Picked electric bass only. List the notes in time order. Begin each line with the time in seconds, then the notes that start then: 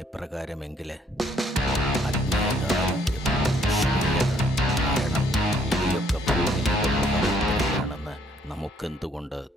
1.57 C1
1.75 C#1
1.95 C1
2.14 C1
2.32 G#1
2.51 C1
2.70 F#1
3.26 C#1
3.45 C1
3.63 G#1
3.83 C1
4.01 C#1
4.20 C1
4.39 C1
4.58 C1
4.77 C#1
4.96 C1
5.15 C1
5.34 G#1
5.53 C1
5.72 F#1
6.28 C#1
6.47 C1
6.66 G#1
6.84 C#1
7.23 G1
7.41 G#1
7.60 C1